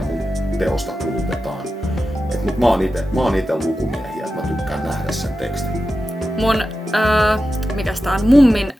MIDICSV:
0, 0, Header, 1, 7, 480
1, 0, Start_track
1, 0, Tempo, 652174
1, 495, Time_signature, 4, 2, 24, 8
1, 6402, End_track
2, 0, Start_track
2, 0, Title_t, "Ney"
2, 0, Program_c, 0, 77
2, 17, Note_on_c, 0, 77, 94
2, 41, Note_on_c, 0, 76, 102
2, 48, Note_off_c, 0, 77, 0
2, 496, Note_on_c, 0, 77, 101
2, 507, Note_off_c, 0, 76, 0
2, 1455, Note_off_c, 0, 77, 0
2, 2417, Note_on_c, 0, 77, 81
2, 2447, Note_on_c, 0, 76, 88
2, 2454, Note_off_c, 0, 77, 0
2, 2639, Note_off_c, 0, 76, 0
2, 2660, Note_on_c, 0, 76, 92
2, 2899, Note_on_c, 0, 81, 107
2, 2910, Note_off_c, 0, 76, 0
2, 3140, Note_off_c, 0, 81, 0
2, 3140, Note_on_c, 0, 81, 102
2, 3169, Note_on_c, 0, 79, 111
2, 3176, Note_off_c, 0, 81, 0
2, 3804, Note_off_c, 0, 79, 0
2, 3808, Note_on_c, 0, 79, 65
2, 3856, Note_on_c, 0, 76, 91
2, 3867, Note_off_c, 0, 79, 0
2, 3937, Note_off_c, 0, 76, 0
2, 3937, Note_on_c, 0, 77, 91
2, 4338, Note_on_c, 0, 76, 81
2, 4349, Note_off_c, 0, 77, 0
2, 5056, Note_off_c, 0, 76, 0
2, 6256, Note_on_c, 0, 74, 103
2, 6402, Note_off_c, 0, 74, 0
2, 6402, End_track
3, 0, Start_track
3, 0, Title_t, "Kalimba"
3, 0, Program_c, 1, 108
3, 0, Note_on_c, 1, 67, 75
3, 134, Note_off_c, 1, 67, 0
3, 147, Note_on_c, 1, 67, 74
3, 374, Note_off_c, 1, 67, 0
3, 385, Note_on_c, 1, 65, 64
3, 483, Note_off_c, 1, 65, 0
3, 494, Note_on_c, 1, 67, 77
3, 619, Note_off_c, 1, 67, 0
3, 735, Note_on_c, 1, 67, 69
3, 810, Note_off_c, 1, 67, 0
3, 972, Note_on_c, 1, 74, 75
3, 1048, Note_off_c, 1, 74, 0
3, 1211, Note_on_c, 1, 67, 73
3, 1338, Note_off_c, 1, 67, 0
3, 1454, Note_on_c, 1, 72, 73
3, 1579, Note_off_c, 1, 72, 0
3, 1584, Note_on_c, 1, 79, 72
3, 1647, Note_off_c, 1, 79, 0
3, 1690, Note_on_c, 1, 72, 65
3, 1817, Note_off_c, 1, 72, 0
3, 1820, Note_on_c, 1, 67, 73
3, 1926, Note_off_c, 1, 67, 0
3, 2064, Note_on_c, 1, 74, 68
3, 2168, Note_off_c, 1, 74, 0
3, 2303, Note_on_c, 1, 62, 60
3, 2408, Note_off_c, 1, 62, 0
3, 2412, Note_on_c, 1, 67, 75
3, 2538, Note_off_c, 1, 67, 0
3, 2655, Note_on_c, 1, 67, 68
3, 2730, Note_off_c, 1, 67, 0
3, 2896, Note_on_c, 1, 74, 77
3, 2970, Note_off_c, 1, 74, 0
3, 3135, Note_on_c, 1, 67, 74
3, 3260, Note_off_c, 1, 67, 0
3, 3376, Note_on_c, 1, 72, 75
3, 3500, Note_off_c, 1, 72, 0
3, 3507, Note_on_c, 1, 79, 65
3, 3568, Note_off_c, 1, 79, 0
3, 3748, Note_on_c, 1, 67, 73
3, 3974, Note_off_c, 1, 67, 0
3, 3986, Note_on_c, 1, 67, 68
3, 4213, Note_off_c, 1, 67, 0
3, 4224, Note_on_c, 1, 65, 63
3, 4323, Note_off_c, 1, 65, 0
3, 4333, Note_on_c, 1, 67, 78
3, 4459, Note_off_c, 1, 67, 0
3, 4572, Note_on_c, 1, 67, 69
3, 4648, Note_off_c, 1, 67, 0
3, 4814, Note_on_c, 1, 74, 78
3, 4890, Note_off_c, 1, 74, 0
3, 5057, Note_on_c, 1, 67, 75
3, 5181, Note_off_c, 1, 67, 0
3, 5297, Note_on_c, 1, 72, 70
3, 5421, Note_off_c, 1, 72, 0
3, 5428, Note_on_c, 1, 79, 69
3, 5489, Note_off_c, 1, 79, 0
3, 5668, Note_on_c, 1, 67, 69
3, 5894, Note_off_c, 1, 67, 0
3, 5906, Note_on_c, 1, 67, 72
3, 6133, Note_off_c, 1, 67, 0
3, 6147, Note_on_c, 1, 65, 68
3, 6244, Note_off_c, 1, 65, 0
3, 6257, Note_on_c, 1, 67, 81
3, 6381, Note_off_c, 1, 67, 0
3, 6402, End_track
4, 0, Start_track
4, 0, Title_t, "Synth drone"
4, 0, Program_c, 2, 95
4, 0, Note_on_c, 2, 55, 74
4, 0, Note_on_c, 2, 60, 84
4, 0, Note_on_c, 2, 62, 75
4, 0, Note_on_c, 2, 69, 79
4, 0, Note_on_c, 2, 74, 73
4, 0, Note_on_c, 2, 76, 69
4, 102, Note_off_c, 2, 74, 0
4, 118, Note_off_c, 2, 76, 0
4, 119, Note_off_c, 2, 60, 0
4, 2415, Note_off_c, 2, 55, 0
4, 2422, Note_on_c, 2, 53, 84
4, 2819, Note_on_c, 2, 67, 76
4, 3031, Note_on_c, 2, 60, 83
4, 3807, Note_off_c, 2, 62, 0
4, 6258, Note_off_c, 2, 53, 0
4, 6402, Note_off_c, 2, 60, 0
4, 6402, Note_off_c, 2, 67, 0
4, 6402, Note_off_c, 2, 69, 0
4, 6402, End_track
5, 0, Start_track
5, 0, Title_t, "Analog synth bass"
5, 0, Program_c, 3, 38
5, 0, Note_on_c, 3, 31, 81
5, 95, Note_off_c, 3, 31, 0
5, 146, Note_on_c, 3, 31, 102
5, 452, Note_off_c, 3, 31, 0
5, 496, Note_on_c, 3, 31, 92
5, 595, Note_off_c, 3, 31, 0
5, 866, Note_on_c, 3, 31, 88
5, 948, Note_off_c, 3, 31, 0
5, 1347, Note_on_c, 3, 38, 100
5, 1694, Note_on_c, 3, 31, 78
5, 1705, Note_off_c, 3, 38, 0
5, 2015, Note_off_c, 3, 31, 0
5, 2068, Note_on_c, 3, 31, 96
5, 2373, Note_off_c, 3, 31, 0
5, 2416, Note_on_c, 3, 31, 91
5, 2515, Note_off_c, 3, 31, 0
5, 2786, Note_on_c, 3, 31, 89
5, 2868, Note_off_c, 3, 31, 0
5, 3266, Note_on_c, 3, 38, 90
5, 3613, Note_on_c, 3, 31, 81
5, 3624, Note_off_c, 3, 38, 0
5, 3934, Note_off_c, 3, 31, 0
5, 3986, Note_on_c, 3, 31, 101
5, 4292, Note_off_c, 3, 31, 0
5, 4336, Note_on_c, 3, 31, 96
5, 4435, Note_off_c, 3, 31, 0
5, 4705, Note_on_c, 3, 31, 90
5, 4788, Note_off_c, 3, 31, 0
5, 5183, Note_on_c, 3, 38, 89
5, 5535, Note_on_c, 3, 31, 80
5, 5546, Note_off_c, 3, 38, 0
5, 5855, Note_off_c, 3, 31, 0
5, 5904, Note_on_c, 3, 31, 100
5, 6211, Note_off_c, 3, 31, 0
5, 6257, Note_on_c, 3, 31, 90
5, 6355, Note_off_c, 3, 31, 0
5, 6402, End_track
6, 0, Start_track
6, 0, Title_t, "Frame drum"
6, 739, Note_on_c, 9, 64, 83
6, 812, Note_off_c, 9, 64, 0
6, 1452, Note_on_c, 9, 64, 75
6, 1526, Note_off_c, 9, 64, 0
6, 2651, Note_on_c, 9, 64, 81
6, 2725, Note_off_c, 9, 64, 0
6, 4573, Note_on_c, 9, 64, 80
6, 4646, Note_off_c, 9, 64, 0
6, 5294, Note_on_c, 9, 64, 86
6, 5368, Note_off_c, 9, 64, 0
6, 6402, End_track
7, 0, Start_track
7, 0, Title_t, "Drums"
7, 16, Note_on_c, 9, 36, 104
7, 20, Note_on_c, 9, 82, 45
7, 90, Note_off_c, 9, 36, 0
7, 94, Note_off_c, 9, 82, 0
7, 152, Note_on_c, 9, 82, 22
7, 226, Note_off_c, 9, 82, 0
7, 260, Note_on_c, 9, 82, 79
7, 334, Note_off_c, 9, 82, 0
7, 393, Note_on_c, 9, 82, 33
7, 466, Note_off_c, 9, 82, 0
7, 496, Note_on_c, 9, 36, 93
7, 500, Note_on_c, 9, 82, 44
7, 570, Note_off_c, 9, 36, 0
7, 574, Note_off_c, 9, 82, 0
7, 633, Note_on_c, 9, 82, 22
7, 707, Note_off_c, 9, 82, 0
7, 740, Note_on_c, 9, 82, 72
7, 813, Note_off_c, 9, 82, 0
7, 867, Note_on_c, 9, 64, 51
7, 873, Note_on_c, 9, 82, 33
7, 941, Note_off_c, 9, 64, 0
7, 946, Note_off_c, 9, 82, 0
7, 975, Note_on_c, 9, 38, 74
7, 976, Note_on_c, 9, 36, 96
7, 981, Note_on_c, 9, 82, 40
7, 1049, Note_off_c, 9, 36, 0
7, 1049, Note_off_c, 9, 38, 0
7, 1055, Note_off_c, 9, 82, 0
7, 1113, Note_on_c, 9, 82, 21
7, 1186, Note_off_c, 9, 82, 0
7, 1223, Note_on_c, 9, 82, 74
7, 1297, Note_off_c, 9, 82, 0
7, 1347, Note_on_c, 9, 64, 72
7, 1353, Note_on_c, 9, 82, 33
7, 1421, Note_off_c, 9, 64, 0
7, 1426, Note_off_c, 9, 82, 0
7, 1456, Note_on_c, 9, 36, 98
7, 1463, Note_on_c, 9, 82, 43
7, 1530, Note_off_c, 9, 36, 0
7, 1536, Note_off_c, 9, 82, 0
7, 1595, Note_on_c, 9, 82, 22
7, 1668, Note_off_c, 9, 82, 0
7, 1702, Note_on_c, 9, 82, 78
7, 1775, Note_off_c, 9, 82, 0
7, 1827, Note_on_c, 9, 38, 70
7, 1833, Note_on_c, 9, 82, 32
7, 1901, Note_off_c, 9, 38, 0
7, 1907, Note_off_c, 9, 82, 0
7, 1936, Note_on_c, 9, 36, 106
7, 1940, Note_on_c, 9, 82, 42
7, 2010, Note_off_c, 9, 36, 0
7, 2014, Note_off_c, 9, 82, 0
7, 2073, Note_on_c, 9, 82, 21
7, 2146, Note_off_c, 9, 82, 0
7, 2182, Note_on_c, 9, 82, 80
7, 2256, Note_off_c, 9, 82, 0
7, 2308, Note_on_c, 9, 64, 71
7, 2314, Note_on_c, 9, 82, 32
7, 2382, Note_off_c, 9, 64, 0
7, 2388, Note_off_c, 9, 82, 0
7, 2416, Note_on_c, 9, 36, 92
7, 2423, Note_on_c, 9, 82, 40
7, 2489, Note_off_c, 9, 36, 0
7, 2496, Note_off_c, 9, 82, 0
7, 2556, Note_on_c, 9, 82, 21
7, 2629, Note_off_c, 9, 82, 0
7, 2661, Note_on_c, 9, 82, 75
7, 2735, Note_off_c, 9, 82, 0
7, 2794, Note_on_c, 9, 82, 29
7, 2868, Note_off_c, 9, 82, 0
7, 2896, Note_on_c, 9, 36, 97
7, 2897, Note_on_c, 9, 38, 69
7, 2903, Note_on_c, 9, 82, 41
7, 2970, Note_off_c, 9, 36, 0
7, 2971, Note_off_c, 9, 38, 0
7, 2976, Note_off_c, 9, 82, 0
7, 3034, Note_on_c, 9, 82, 21
7, 3107, Note_off_c, 9, 82, 0
7, 3140, Note_on_c, 9, 82, 69
7, 3214, Note_off_c, 9, 82, 0
7, 3266, Note_on_c, 9, 64, 71
7, 3272, Note_on_c, 9, 82, 33
7, 3340, Note_off_c, 9, 64, 0
7, 3346, Note_off_c, 9, 82, 0
7, 3376, Note_on_c, 9, 36, 92
7, 3379, Note_on_c, 9, 82, 42
7, 3450, Note_off_c, 9, 36, 0
7, 3453, Note_off_c, 9, 82, 0
7, 3509, Note_on_c, 9, 82, 21
7, 3582, Note_off_c, 9, 82, 0
7, 3618, Note_on_c, 9, 82, 68
7, 3692, Note_off_c, 9, 82, 0
7, 3745, Note_on_c, 9, 38, 69
7, 3745, Note_on_c, 9, 64, 70
7, 3751, Note_on_c, 9, 82, 31
7, 3819, Note_off_c, 9, 38, 0
7, 3819, Note_off_c, 9, 64, 0
7, 3824, Note_off_c, 9, 82, 0
7, 3856, Note_on_c, 9, 36, 104
7, 3861, Note_on_c, 9, 82, 43
7, 3930, Note_off_c, 9, 36, 0
7, 3934, Note_off_c, 9, 82, 0
7, 3993, Note_on_c, 9, 82, 21
7, 4066, Note_off_c, 9, 82, 0
7, 4101, Note_on_c, 9, 82, 74
7, 4175, Note_off_c, 9, 82, 0
7, 4232, Note_on_c, 9, 82, 32
7, 4306, Note_off_c, 9, 82, 0
7, 4336, Note_on_c, 9, 36, 85
7, 4340, Note_on_c, 9, 82, 40
7, 4410, Note_off_c, 9, 36, 0
7, 4413, Note_off_c, 9, 82, 0
7, 4472, Note_on_c, 9, 82, 20
7, 4545, Note_off_c, 9, 82, 0
7, 4578, Note_on_c, 9, 82, 70
7, 4652, Note_off_c, 9, 82, 0
7, 4711, Note_on_c, 9, 82, 29
7, 4785, Note_off_c, 9, 82, 0
7, 4815, Note_on_c, 9, 38, 71
7, 4817, Note_on_c, 9, 36, 94
7, 4821, Note_on_c, 9, 82, 39
7, 4889, Note_off_c, 9, 38, 0
7, 4890, Note_off_c, 9, 36, 0
7, 4895, Note_off_c, 9, 82, 0
7, 4952, Note_on_c, 9, 82, 21
7, 5026, Note_off_c, 9, 82, 0
7, 5060, Note_on_c, 9, 82, 69
7, 5134, Note_off_c, 9, 82, 0
7, 5187, Note_on_c, 9, 64, 81
7, 5193, Note_on_c, 9, 82, 31
7, 5261, Note_off_c, 9, 64, 0
7, 5267, Note_off_c, 9, 82, 0
7, 5297, Note_on_c, 9, 36, 92
7, 5300, Note_on_c, 9, 82, 41
7, 5371, Note_off_c, 9, 36, 0
7, 5374, Note_off_c, 9, 82, 0
7, 5430, Note_on_c, 9, 82, 21
7, 5504, Note_off_c, 9, 82, 0
7, 5538, Note_on_c, 9, 82, 71
7, 5612, Note_off_c, 9, 82, 0
7, 5665, Note_on_c, 9, 38, 65
7, 5671, Note_on_c, 9, 82, 29
7, 5739, Note_off_c, 9, 38, 0
7, 5744, Note_off_c, 9, 82, 0
7, 5777, Note_on_c, 9, 36, 97
7, 5779, Note_on_c, 9, 82, 42
7, 5851, Note_off_c, 9, 36, 0
7, 5852, Note_off_c, 9, 82, 0
7, 5912, Note_on_c, 9, 82, 21
7, 5985, Note_off_c, 9, 82, 0
7, 6020, Note_on_c, 9, 82, 71
7, 6093, Note_off_c, 9, 82, 0
7, 6145, Note_on_c, 9, 64, 75
7, 6151, Note_on_c, 9, 82, 30
7, 6219, Note_off_c, 9, 64, 0
7, 6224, Note_off_c, 9, 82, 0
7, 6257, Note_on_c, 9, 36, 86
7, 6259, Note_on_c, 9, 82, 39
7, 6330, Note_off_c, 9, 36, 0
7, 6333, Note_off_c, 9, 82, 0
7, 6402, End_track
0, 0, End_of_file